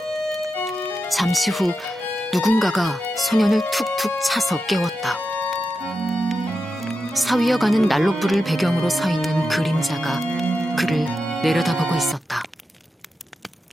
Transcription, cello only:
5.81 6.49 F#2 medium
6.47 6.79 G#2 medium
6.80 7.12 A#2 medium
7.13 7.47 B2 medium
7.46 7.81 C#3 medium
7.79 8.11 D#3 medium
8.12 8.43 F3 medium
8.44 8.61 D#3 medium
8.61 8.95 C3 medium
8.94 9.09 C#3 medium
9.10 9.44 D#3 medium
9.42 9.60 A#2 medium
9.59 9.74 C3 medium
9.75 9.90 C#3 medium
9.91 10.23 D#3 medium
10.23 10.41 F3 medium
10.39 10.55 F#3 medium
10.56 10.72 F3 medium
10.73 10.79 D#3 medium
10.89 10.96 C#3 medium
11.06 11.37 A#2 medium
11.39 11.72 B2 medium
11.70 12.12 C#3 medium

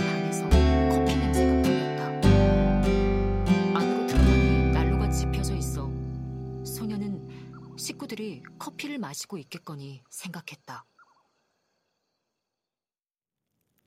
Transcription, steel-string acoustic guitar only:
0.00 0.51 E3 medium
0.00 0.51 G3 medium
0.00 0.52 B3 medium
0.00 0.52 G4 medium
0.51 1.05 D3 medium
0.51 1.07 A3 medium
0.51 1.08 C4 medium
0.51 1.08 F#4 medium
1.06 1.35 D3 medium
1.06 1.36 A3 medium
1.06 1.35 C4 medium
1.06 1.34 F#4 medium
1.35 1.63 A3 soft
1.35 1.64 C4 soft
1.35 1.64 F#4 soft
1.64 2.22 D3 medium
1.64 2.23 A3 medium
1.64 2.24 C4 medium
1.64 2.24 F#4 medium
2.22 2.84 G2 medium
2.22 2.84 D3 medium
2.22 2.82 F3 medium
2.22 2.83 G3 medium
2.22 2.83 B3 medium
2.22 2.85 G4 medium
2.83 3.45 F3 medium
2.83 3.47 G3 medium
2.83 3.47 B3 medium
2.83 3.48 G4 medium
3.46 3.80 F3 medium
3.46 3.80 G3 medium
3.46 3.79 B3 medium
3.46 3.78 G4 medium
3.80 4.15 F3 soft
3.80 4.15 G3 soft
3.80 4.15 B3 soft
3.80 4.15 G4 soft
4.10 8.74 C3 medium
4.15 8.79 E3 medium
4.15 8.83 G3 medium
4.23 8.87 B3 medium
4.23 8.90 G4 medium

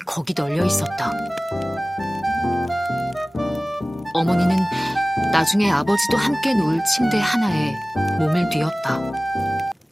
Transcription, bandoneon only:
0.36 0.47 F5 medium
0.49 0.54 D#5 medium
0.61 0.81 D5 medium
0.83 0.89 F5 medium
0.90 0.97 G5 medium
0.98 1.27 F5 medium
1.29 1.77 E5 medium
1.77 1.98 G5 medium
1.99 2.20 A5 medium
2.23 2.65 G5 medium
2.69 3.10 F5 medium
3.15 3.25 D#5 medium
3.38 3.79 D5 medium
4.05 4.10 A5 medium
4.17 4.21 G5 medium
4.27 4.50 F5 medium
4.50 4.92 A5 medium
4.95 5.42 G5 medium
5.42 5.52 A5 medium
5.65 5.75 B5 medium
5.87 6.29 A#5 medium
6.33 6.76 A5 medium
6.78 7.02 G5 medium
7.02 7.45 F#5 medium
7.50 7.71 A5 medium
7.73 7.94 A5 medium
7.96 8.17 G5 medium
8.19 8.25 F5 medium
8.26 8.33 D#5 medium
8.34 8.63 F5 medium
8.66 9.09 E5 medium
9.13 9.72 G5 medium

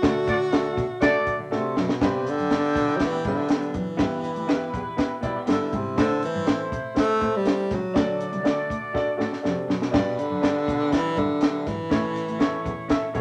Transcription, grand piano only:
0.02 0.73 D3 medium
0.02 0.32 A3 medium
0.02 0.32 D4 medium
0.02 0.32 F#4 medium
0.02 0.33 A4 loud
0.51 0.81 A3 medium
0.51 0.82 D4 medium
0.51 0.82 F#4 medium
0.51 0.82 A4 loud
1.01 1.31 A3 medium
1.01 1.31 D4 medium
1.01 1.32 F#4 medium
1.01 1.32 A4 loud
1.51 1.81 A3 medium
1.51 1.81 D4 medium
1.51 1.81 F#4 medium
1.51 1.81 A4 loud
2.00 2.72 G2 medium
2.00 2.30 B3 medium
2.00 2.31 D4 medium
2.00 2.31 G4 medium
2.00 2.31 B4 loud
2.50 2.79 B3 medium
2.50 2.80 D4 medium
2.50 2.80 G4 medium
2.50 2.81 D5 medium
3.00 3.15 B3 medium
3.00 3.15 D4 medium
3.00 3.15 G4 medium
3.00 3.16 B4 medium
3.24 3.39 B3 medium
3.24 3.40 D4 medium
3.24 3.40 G4 medium
3.24 3.40 B4 medium
3.48 3.78 B3 medium
3.48 3.79 D4 medium
3.48 3.79 G4 medium
3.48 3.79 B4 medium
3.97 4.69 G2 medium
3.97 4.28 B3 loud
3.97 4.28 E4 medium
3.97 4.28 G4 medium
3.97 4.28 B4 loud
4.47 4.77 B3 medium
4.47 4.78 E4 medium
4.47 4.78 G4 medium
4.47 4.78 B4 loud
4.97 5.12 B3 medium
4.97 5.12 E4 medium
4.97 5.13 G4 medium
4.97 5.13 B4 medium
5.21 5.37 B3 medium
5.21 5.37 E4 medium
5.21 5.37 G4 medium
5.21 5.38 D5 medium
5.46 5.77 B3 medium
5.46 5.77 E4 medium
5.46 5.77 G4 medium
5.46 5.77 A4 medium
5.96 6.68 A2 medium
5.96 6.26 C4 medium
5.96 6.27 E4 medium
5.96 6.27 A4 medium
5.96 6.27 C5 loud
6.45 6.76 C4 medium
6.45 6.76 E4 medium
6.45 6.76 A4 medium
6.45 6.76 C5 medium
6.95 7.10 C4 medium
6.95 7.11 E4 medium
6.95 7.11 A4 medium
6.95 7.11 C5 medium
7.19 7.35 C4 medium
7.19 7.35 E4 medium
7.19 7.36 A4 medium
7.19 7.36 C5 medium
7.44 7.75 C4 medium
7.44 7.75 E4 medium
7.44 7.75 A4 medium
7.44 7.75 C5 medium
7.94 8.66 D3 medium
7.94 8.24 D4 loud
7.94 8.25 F#4 medium
7.94 8.25 A4 medium
7.94 8.25 D5 loud
8.43 8.74 D4 medium
8.43 8.74 F#4 medium
8.43 8.74 A4 medium
8.43 8.75 D5 medium
8.93 9.09 D4 medium
8.93 9.09 F#4 medium
8.93 9.09 A4 medium
8.93 9.10 D5 loud
9.17 9.33 D4 medium
9.17 9.33 F#4 medium
9.17 9.34 A4 medium
9.17 9.34 D5 medium
9.42 9.72 D4 medium
9.42 9.73 F#4 medium
9.42 9.73 A4 medium
9.42 9.74 D5 medium
9.91 10.63 G2 medium
9.91 10.22 D4 loud
9.91 10.22 G4 medium
9.91 10.23 B4 medium
9.91 10.23 D5 loud
10.41 10.72 D4 medium
10.41 10.72 G4 medium
10.41 10.72 B4 medium
10.41 10.72 D5 medium
10.90 11.06 D4 medium
10.90 11.07 G4 medium
10.90 11.07 B4 medium
10.90 11.07 D5 medium
11.15 11.31 D4 medium
11.15 11.31 G4 medium
11.15 11.32 B4 medium
11.15 11.32 E5 medium
11.40 11.71 D4 medium
11.40 11.71 G4 medium
11.40 11.71 B4 medium
11.40 11.72 E5 medium
11.90 12.61 A2 medium
11.90 12.20 C#4 medium
11.90 12.21 E4 medium
11.90 12.21 A4 medium
11.90 12.21 C#5 loud
12.39 12.69 C#4 medium
12.39 12.70 E4 medium
12.39 12.70 A4 medium
12.39 12.70 C#5 loud
12.88 13.04 C#4 medium
12.88 13.05 E4 medium
12.88 13.05 A4 medium
12.88 13.05 E5 loud
13.14 13.21 C#4 medium
13.14 13.21 E4 medium
13.14 13.21 A4 medium
13.14 13.21 C#5 medium

